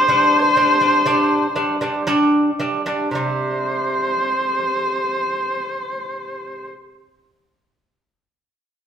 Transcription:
Already playing: horsehead fiddle C5
0.08 lute G3 D4
0.56 lute G3 D4
0.81 lute G3 D4
1.06 lute G3 D4
1.55 lute G3 D4
1.81 lute G3 D4
2.07 lute G3 D4
2.59 lute G3 D4
2.86 lute G3 D4
3.11 lute C3 G3, horsehead fiddle C5

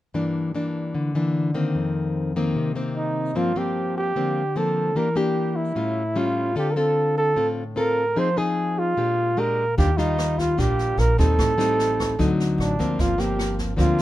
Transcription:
0.14 nylon-string guitar G2 E3 A#3 D4
0.55 nylon-string guitar E3 A#3 D4
0.94 nylon-string guitar D3
1.15 nylon-string guitar E3 A#3 D4
1.54 nylon-string guitar D#3 A#3 C4
1.75 nylon-string guitar F2
2.36 nylon-string guitar D#3 A#3 C4
2.56 nylon-string guitar C3
2.75 nylon-string guitar D#3 A#3 C4
2.96 flugelhorn D#4
3.35 nylon-string guitar G2 F3 A#3 C4, flugelhorn F4
3.56 nylon-string guitar F3 A#3 C4, flugelhorn G4
3.97 flugelhorn G4
4.16 nylon-string guitar D3 F3 A#3 C4
4.56 nylon-string guitar F3 A#3 C4, flugelhorn A4
4.95 nylon-string guitar E3 A#3 D4 G4, flugelhorn A#4
5.16 nylon-string guitar A#3 D4 G4, flugelhorn G4
5.56 flugelhorn E4
5.75 nylon-string guitar A2 G3 C#4 F4
6.16 nylon-string guitar G3 C#4 F4, flugelhorn F4
6.56 nylon-string guitar D3 C4 F4 A4, flugelhorn G4
6.71 flugelhorn A#4
6.76 nylon-string guitar C4 F4 A4, flugelhorn A4
7.18 flugelhorn A4
7.36 nylon-string guitar A2 C4 F4 A4
7.76 nylon-string guitar C4 F4 A4, flugelhorn A#4
8.16 nylon-string guitar F3 C4 D#4 G#4, flugelhorn C5
8.36 nylon-string guitar C4 D#4 G#4, flugelhorn G#4
8.79 flugelhorn F4
8.97 nylon-string guitar A#2 G#3 D4 G4
9.37 nylon-string guitar G#3 D4 G4, flugelhorn A#4
9.78 upright bass D#2, nylon-string guitar D#3 G3 D4 F4, flugelhorn G4, kick, snare
9.97 nylon-string guitar G3 F4, flugelhorn D#4, snare
10.18 cross-stick, snare
10.39 flugelhorn F4, kick, snare
10.57 upright bass A#1, nylon-string guitar A#2 G3 D4 F4, flugelhorn G4, kick, snare
10.79 snare
10.97 upright bass A#1, flugelhorn A#4, cross-stick, snare
11.18 upright bass D#2, nylon-string guitar G3 C4 D#4, flugelhorn A4, kick, snare
11.38 upright bass A1, nylon-string guitar A2, kick, cross-stick, snare
11.58 nylon-string guitar G3 C4 D#4, snare
11.79 snare
11.99 kick, cross-stick, snare
12.19 upright bass D2, nylon-string guitar D3 F#3 C4 D#4, kick, snare
12.40 snare
12.58 upright bass A1, flugelhorn D4, cross-stick, snare
12.79 upright bass D2, nylon-string guitar F3 A#3 C4, kick, snare
12.98 upright bass G1, nylon-string guitar G2, flugelhorn F4, kick, snare
13.18 nylon-string guitar F3 A#3 C4, flugelhorn G4, snare
13.39 cross-stick, snare
13.59 kick, snare
13.77 upright bass D2, nylon-string guitar D3 F3 A#3 C4, flugelhorn F4, kick, snare

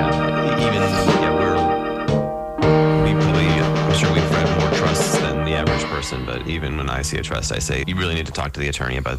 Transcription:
Already playing: grand piano D#3 D#4 G4 A#4, tonewheel organ G3 A#3 D#4 G4 A#4 D#5
0.12 closed hi-hat
0.58 kick, snare, closed hi-hat
1.06 grand piano D#4 F4 A#4, snare, closed hi-hat
1.13 grand piano G4
1.56 tonewheel organ G3 A#3 D#4, grand piano G5, closed hi-hat
2.08 double bass D2, grand piano D#5, kick, closed hi-hat
2.58 grand piano D#2 D#4 G4, double bass D#2, tonewheel organ D#3 G3
2.62 tonewheel organ A#3 G4, grand piano A#4, kick, crash
3.19 snare
3.33 snare
3.48 snare
3.61 snare
3.74 snare
3.89 snare
4.03 snare
4.17 snare
4.31 snare
4.44 snare
4.59 snare
4.72 snare
4.85 snare
4.99 snare
5.14 snare
5.67 kick, crash

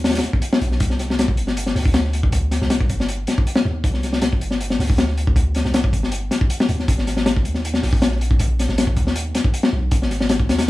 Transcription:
Already playing: 808-style bass D#2
0.04 snare, closed hi-hat
0.10 snare, closed hi-hat
0.14 snare, closed hi-hat
0.18 snare, closed hi-hat
0.23 snare, closed hi-hat
0.33 kick
0.42 closed hi-hat
0.53 snare
0.61 808-style bass A#1, closed hi-hat
0.71 808-style bass B1, snare
0.80 808-style bass C2, kick, closed hi-hat
0.90 snare
0.99 snare, closed hi-hat
1.10 snare
1.19 snare, closed hi-hat
1.28 kick
1.37 808-style bass G1, closed hi-hat
1.47 snare
1.57 closed hi-hat
1.66 snare
1.75 808-style bass D2, snare, open hi-hat
1.85 kick
1.94 snare, closed hi-hat
2.05 snare
2.13 closed hi-hat
2.23 kick
2.32 kick, closed hi-hat
2.51 snare, closed hi-hat
2.62 808-style bass C2, snare
2.70 snare, closed hi-hat
2.81 kick
2.89 808-style bass G1, kick, closed hi-hat
3.00 snare
3.09 closed hi-hat
3.27 snare, closed hi-hat
3.38 kick
3.47 closed hi-hat
3.56 snare
3.65 808-style bass D#2
3.84 808-style bass C2, kick, closed hi-hat
3.94 snare
4.03 snare, closed hi-hat
4.13 snare
4.22 snare, closed hi-hat
4.33 kick
4.41 808-style bass G1, closed hi-hat
4.51 snare
4.61 closed hi-hat
4.70 snare
4.79 808-style bass D2, snare, open hi-hat
4.90 kick
4.98 snare, closed hi-hat
5.07 snare
5.17 closed hi-hat
5.27 kick
5.36 kick, closed hi-hat
5.55 snare, closed hi-hat
5.65 808-style bass C2, snare
5.74 snare, closed hi-hat
5.84 kick
5.93 808-style bass G1, kick, closed hi-hat
6.03 snare
6.12 closed hi-hat
6.31 snare, closed hi-hat
6.41 kick
6.50 closed hi-hat
6.60 snare
6.69 808-style bass D#2, closed hi-hat
6.79 snare
6.88 808-style bass G#1, kick, closed hi-hat
6.98 snare
7.07 snare, closed hi-hat
7.17 snare
7.26 snare, closed hi-hat
7.36 kick
7.45 808-style bass D#2, closed hi-hat
7.54 snare
7.65 closed hi-hat
7.74 snare
7.82 808-style bass A#1, snare, open hi-hat
7.93 kick
8.02 snare, closed hi-hat
8.11 snare
8.21 closed hi-hat
8.31 kick
8.39 kick, closed hi-hat
8.59 snare, closed hi-hat
8.69 808-style bass G#1, snare
8.78 snare, closed hi-hat
8.87 kick
8.96 808-style bass D#2, kick, closed hi-hat
9.07 snare
9.16 closed hi-hat
9.35 snare, closed hi-hat
9.44 kick
9.54 closed hi-hat
9.63 snare
9.73 808-style bass B1
9.91 808-style bass G#1, kick, closed hi-hat
10.02 snare
10.11 snare, closed hi-hat
10.20 snare
10.29 snare, closed hi-hat
10.40 kick
10.49 808-style bass D#2, snare, closed hi-hat
10.58 snare, closed hi-hat

